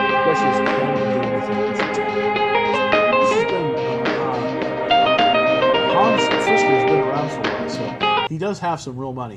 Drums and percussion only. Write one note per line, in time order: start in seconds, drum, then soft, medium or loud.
0.09 kick loud
0.09 closed hi-hat medium
0.09 muted conga soft
0.25 muted conga soft
0.39 open hi-hat medium
0.53 closed hi-hat soft
0.66 kick medium
0.66 snare loud
0.66 clap medium
0.66 closed hi-hat medium
0.66 high conga medium
0.82 muted conga soft
0.82 high conga medium
0.95 open hi-hat medium
0.95 low conga medium
1.10 closed hi-hat medium
1.23 kick loud
1.23 closed hi-hat medium
1.23 muted conga soft
1.23 low conga medium
1.39 muted conga soft
1.52 open hi-hat medium
1.66 closed hi-hat soft
1.66 high conga medium
1.79 kick loud
1.79 snare loud
1.79 clap medium
1.79 closed hi-hat medium
1.79 muted conga soft
1.95 high conga medium
1.95 low conga medium
2.08 open hi-hat medium
2.23 closed hi-hat soft
2.36 kick loud
2.36 closed hi-hat medium
2.36 muted conga soft
2.52 muted conga soft
2.65 open hi-hat medium
2.79 closed hi-hat soft
2.92 kick loud
2.92 snare loud
2.92 clap medium
2.92 closed hi-hat medium
2.92 high conga medium
3.08 high conga medium
3.21 open hi-hat medium
3.21 low conga medium
3.36 closed hi-hat medium
3.48 kick loud
3.48 closed hi-hat medium
3.48 tambourine medium
3.48 low conga medium
3.64 muted conga soft
3.77 open hi-hat medium
3.77 tambourine medium
3.92 closed hi-hat soft
3.92 tambourine soft
3.92 high conga medium
4.05 kick loud
4.05 snare loud
4.05 clap medium
4.05 closed hi-hat medium
4.05 tambourine medium
4.21 low conga medium
4.33 open hi-hat medium
4.33 tambourine soft
4.48 closed hi-hat soft
4.48 tambourine soft
4.62 kick loud
4.62 closed hi-hat medium
4.62 tambourine medium
4.62 muted conga soft
4.77 tambourine soft
4.88 open hi-hat medium
4.88 tambourine medium
5.05 closed hi-hat soft
5.18 kick loud
5.18 snare loud
5.18 clap medium
5.18 closed hi-hat medium
5.18 tambourine medium
5.18 high conga medium
5.33 muted conga soft
5.33 high conga medium
5.46 open hi-hat medium
5.46 tambourine medium
5.46 low conga medium
5.62 closed hi-hat medium
5.74 kick loud
5.74 closed hi-hat medium
5.74 tambourine medium
5.74 muted conga soft
5.74 low conga medium
6.03 open hi-hat medium
6.03 tambourine medium
6.18 closed hi-hat soft
6.18 high conga medium
6.31 kick medium
6.31 snare loud
6.31 clap medium
6.31 closed hi-hat medium
6.31 tambourine loud
6.46 muted conga soft
6.46 low conga medium
6.59 open hi-hat medium
6.59 tambourine medium
6.75 closed hi-hat soft
6.88 kick loud
6.88 closed hi-hat medium
6.88 tambourine medium
7.02 tambourine soft
7.02 muted conga soft
7.15 open hi-hat medium
7.15 tambourine medium
7.31 closed hi-hat soft
7.44 kick medium
7.44 snare loud
7.44 clap medium
7.44 closed hi-hat medium
7.44 tambourine medium
7.44 high conga medium
7.59 tambourine soft
7.59 muted conga soft
7.59 high conga medium
7.73 open hi-hat medium
7.73 tambourine medium
7.73 low conga medium
7.88 closed hi-hat medium
8.00 kick loud
8.00 closed hi-hat medium
8.00 tambourine medium
8.00 muted conga soft
8.00 low conga medium
8.16 muted conga soft